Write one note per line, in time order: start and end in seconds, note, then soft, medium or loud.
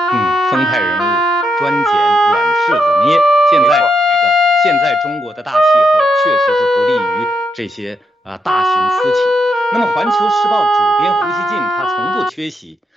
0.00 0.10 F4 medium
0.09 0.56 F#4 medium
0.55 0.99 D#4 medium
0.99 1.42 F4 medium
1.43 1.88 A#4 medium
1.86 2.34 G#4 medium
2.33 2.74 A#4 medium
2.72 2.80 D#5 soft
2.78 3.74 D5 medium
3.72 5.29 F5 medium
5.54 6.01 D#5 medium
6.00 6.50 C#5 medium
6.48 6.99 B4 medium
6.97 7.47 A#4 medium
8.48 9.01 F#4 medium
8.99 9.54 B4 medium
9.53 10.06 A#4 medium
10.06 11.23 G#4 medium
11.22 11.82 F4 soft
11.83 12.30 F#4 medium